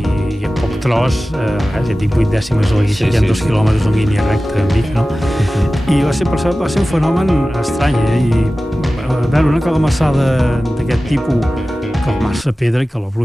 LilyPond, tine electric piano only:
\new Staff \with { instrumentName = "Tine electric piano" } { \time 4/4 \key ees \minor \tempo 4 = 116 << { r1 | r1 | r1 | r1 |
r1 | r4. ees''8 ges''8 ges''8 aes''8 bes''8 | } \\ { <ces' ees' ges' bes'>8 r16 <ces' ees' ges' bes'>8 r8 <ces' ees' ges' bes'>8 r16 <ces' ees' ges' bes'>8 r16 <ces' ees' ges' bes'>8 r16 | <ces' ees' ges' bes'>8 r16 <ces' ees' ges' bes'>8 r8 <ces' ees' ges' bes'>8 r16 <ces' ees' ges' bes'>8 r16 <ces' ees' ges' bes'>8 r16 | <des' f' ges' aes'>16 r16 <des' f' ges' aes'>8 r8 <des' f' ges' aes'>16 r16 <des' f' ges' aes'>16 r16 <des' f' ges' aes'>8 r16 <des' f' ges' aes'>8 r16 | <des' f' ges' aes'>16 r16 <des' f' ges' aes'>8 r8 <des' f' ges' aes'>16 r16 <des' f' ges' aes'>16 r16 <des' f' ges' aes'>8 r16 <des' f' ges' aes'>8 r16 |
<ces' ees' ges' bes'>16 r16 <ces' ees' ges' bes'>8 r8 <ces' ees' ges' bes'>16 r16 <ces' ees' ges' bes'>16 r16 <ces' ees' ges' bes'>8 r16 <ces' ees' ges' bes'>8 r16 | <ces' ees' ges' bes'>16 r16 <ces' ees' ges' bes'>8 r8 <ces' ees' ges' bes'>16 r16 <ces' ees' ges' bes'>16 r16 <ces' ees' ges' bes'>8 r16 <ces' ees' ges' bes'>8 r16 | } >> }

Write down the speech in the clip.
i a poc tros, eh, res, ja tinc 8 dècimes a la Guixa, Sí, hi ha sí, dos sí. quilòmetres en línia recta en Vic, no? I va ser, per cert, va ser un fenomen estrany, eh? I, a veure, una calamarsada d'aquest tipus, calamarsa, pedra i que